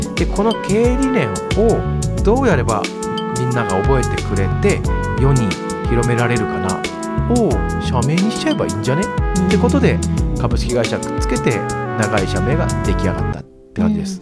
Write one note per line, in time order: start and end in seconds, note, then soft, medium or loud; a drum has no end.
0.00 2.15 D3 medium
0.00 2.16 F#3 medium
0.00 2.17 A3 medium
0.00 0.03 C#4 medium
0.00 2.14 C#4 medium
0.00 0.04 D4 medium
0.00 2.15 F#4 medium
0.00 2.19 A4 loud
0.00 2.15 C#5 medium
0.00 closed hi-hat medium
0.00 high conga medium
0.00 cabasa medium
0.04 2.15 D4 medium
0.04 2.15 B4 medium
0.17 kick loud
0.17 snare loud
0.17 cabasa soft
0.36 closed hi-hat soft
0.36 cabasa soft
0.51 0.67 B4 loud
0.51 claves medium
0.69 closed hi-hat medium
0.69 high conga medium
0.69 low conga medium
0.69 cabasa medium
0.84 1.53 A4 loud
0.84 kick loud
0.84 cabasa soft
1.02 closed hi-hat soft
1.02 cabasa soft
1.36 closed hi-hat medium
1.36 high conga medium
1.36 cabasa medium
1.51 1.79 A1 loud
1.51 2.03 F#4 medium
1.51 kick loud
1.51 snare loud
1.51 cabasa medium
1.51 claves medium
1.69 closed hi-hat soft
1.69 cabasa soft
1.84 1.99 D2 medium
2.02 2.15 A1 medium
2.02 closed hi-hat medium
2.02 high conga medium
2.02 low conga medium
2.02 cabasa medium
2.16 2.46 F#1 loud
2.16 7.47 E3 medium
2.16 2.64 F#3 medium
2.16 2.65 A3 medium
2.16 7.47 A3 medium
2.16 2.65 C#4 medium
2.16 2.65 E4 medium
2.16 7.47 F#4 medium
2.16 2.66 A4 medium
2.16 kick loud
2.16 muted conga medium
2.16 cabasa medium
2.36 cabasa soft
2.51 2.66 F#1 medium
2.51 muted conga medium
2.51 high conga medium
2.68 2.78 F#3 medium
2.68 2.79 A3 medium
2.68 2.79 C#4 medium
2.68 2.79 E4 medium
2.68 2.80 A4 medium
2.68 closed hi-hat medium
2.68 cabasa medium
2.84 3.48 A4 medium
2.84 snare loud
2.84 cabasa medium
3.03 closed hi-hat soft
3.03 muted conga medium
3.03 high conga medium
3.03 cabasa soft
3.18 claves medium
3.36 closed hi-hat medium
3.36 muted conga medium
3.36 cabasa medium
3.51 4.21 G#4 loud
3.51 cabasa soft
3.69 closed hi-hat soft
3.69 high conga medium
3.69 cabasa soft
3.84 kick loud
3.84 muted conga soft
3.84 low conga medium
4.03 4.15 F#1 medium
4.03 closed hi-hat medium
4.03 cabasa medium
4.17 4.80 F#1 medium
4.17 4.70 F#4 medium
4.17 snare loud
4.17 muted conga medium
4.17 high conga medium
4.17 cabasa medium
4.36 closed hi-hat soft
4.36 cabasa soft
4.51 low conga loud
4.69 closed hi-hat medium
4.69 muted conga medium
4.69 high conga medium
4.69 cabasa medium
4.83 5.12 F#1 loud
4.83 5.31 F#3 medium
4.83 5.31 A3 medium
4.83 5.32 C#4 medium
4.83 5.32 E4 medium
4.83 5.32 A4 medium
4.83 5.21 B4 loud
4.83 kick loud
4.83 cabasa medium
5.03 muted conga medium
5.03 cabasa soft
5.18 5.33 F#1 medium
5.18 5.88 A4 loud
5.18 kick loud
5.18 high conga loud
5.33 7.46 F#3 medium
5.33 7.47 A3 medium
5.33 7.47 C#4 medium
5.33 closed hi-hat medium
5.33 cabasa medium
5.37 7.48 E4 medium
5.37 7.49 B4 medium
5.51 snare loud
5.51 muted conga medium
5.51 cabasa medium
5.69 closed hi-hat soft
5.69 high conga medium
5.69 cabasa soft
5.84 6.21 G#4 medium
5.84 kick medium
5.84 muted conga medium
6.03 closed hi-hat medium
6.03 low conga medium
6.03 cabasa medium
6.18 6.87 F#4 loud
6.18 cabasa medium
6.36 closed hi-hat soft
6.36 muted conga medium
6.36 high conga loud
6.36 cabasa soft
6.69 closed hi-hat medium
6.69 muted conga medium
6.69 cabasa medium
6.84 7.37 E4 medium
6.84 snare loud
6.84 high conga medium
6.84 cabasa medium
7.03 closed hi-hat soft
7.03 cabasa soft
7.17 7.33 C#2 loud
7.17 muted conga soft
7.36 closed hi-hat medium
7.36 high conga medium
7.36 low conga medium
7.36 cabasa medium
7.49 7.79 E2 loud
7.49 10.15 D3 medium
7.49 7.97 G#3 medium
7.49 10.15 G#3 medium
7.49 7.98 B3 medium
7.49 7.98 D4 medium
7.49 10.15 E4 medium
7.49 7.99 E4 medium
7.49 7.89 G#4 loud
7.49 7.99 B4 medium
7.49 kick loud
7.49 muted conga medium
7.49 cabasa medium
7.69 cabasa soft
7.84 7.99 E2 medium
7.84 high conga medium
8.01 8.11 G#3 medium
8.01 8.12 B3 medium
8.01 8.12 D4 medium
8.01 8.12 E4 medium
8.01 8.13 B4 medium
8.01 closed hi-hat soft
8.01 muted conga soft
8.01 cabasa medium
8.18 8.54 F#4 medium
8.18 snare loud
8.18 cabasa medium
8.36 closed hi-hat soft
8.36 muted conga medium
8.36 high conga medium
8.36 cabasa soft
8.51 8.85 E4 medium
8.51 claves medium
8.69 closed hi-hat medium
8.69 cabasa medium
8.84 9.20 B4 loud
8.84 muted conga soft
8.84 cabasa medium
9.02 closed hi-hat soft
9.02 high conga medium
9.02 cabasa soft
9.18 9.85 G#4 loud
9.18 kick loud
9.18 muted conga medium
9.18 low conga medium
9.36 9.48 E2 loud
9.36 closed hi-hat medium
9.36 cabasa medium
9.51 10.13 E2 medium
9.51 snare loud
9.51 high conga medium
9.51 cabasa medium
9.69 closed hi-hat soft
9.69 muted conga soft
9.69 cabasa soft
9.85 low conga medium
10.03 closed hi-hat medium
10.03 muted conga medium
10.03 high conga medium
10.03 cabasa medium
10.16 10.45 B1 medium
10.16 12.82 B2 medium
10.16 10.64 A3 medium
10.16 13.33 A3 medium
10.16 10.65 B3 medium
10.16 10.65 D4 medium
10.16 12.82 D4 medium
10.16 10.65 F#4 medium
10.16 10.66 B4 medium
10.16 kick loud
10.16 cabasa medium
10.36 cabasa soft
10.51 10.66 B1 loud
10.51 kick loud
10.51 muted conga soft
10.51 high conga medium
10.67 12.79 A3 medium
10.67 12.80 B3 medium
10.67 12.81 D4 medium
10.67 closed hi-hat soft
10.67 cabasa medium
10.71 12.81 F#4 medium
10.71 12.82 C#5 medium
10.84 11.53 A4 medium
10.84 snare loud
10.84 muted conga medium
10.84 cabasa medium
11.02 closed hi-hat soft
11.02 high conga medium
11.02 cabasa soft
11.18 kick medium
11.35 closed hi-hat medium
11.35 muted conga soft
11.35 low conga medium
11.35 cabasa medium
11.51 11.87 G#4 medium
11.51 cabasa medium
11.69 closed hi-hat soft
11.69 muted conga medium
11.69 high conga loud
11.69 cabasa soft
11.86 12.54 F#4 loud
12.03 closed hi-hat medium
12.03 cabasa medium
12.18 12.45 F#1 loud
12.18 snare loud
12.18 muted conga soft
12.18 high conga medium
12.18 cabasa medium
12.36 closed hi-hat soft
12.36 cabasa soft
12.51 12.66 B1 medium
12.51 13.20 E4 medium
12.51 muted conga medium
12.69 12.82 F#1 medium
12.69 closed hi-hat medium
12.69 high conga medium
12.69 low conga medium
12.69 cabasa medium
12.83 13.12 F#1 medium
12.83 13.33 E3 medium
12.83 13.31 F#3 medium
12.83 13.31 A3 medium
12.83 13.32 C#4 medium
12.83 13.32 E4 medium
12.83 13.33 F#4 medium
12.83 13.32 A4 medium
12.83 kick loud
12.83 muted conga medium
12.83 cabasa medium
13.03 cabasa soft
13.18 13.33 F#1 medium
13.18 13.33 G#4 loud
13.18 muted conga medium
13.18 high conga medium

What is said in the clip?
でこの経営理念をどうやればみんなが覚えてくれて世に広められるかなを社名にしちゃえばいいんじゃね？ということで株式会社くっつけて長い社名が出来上がったって感じです。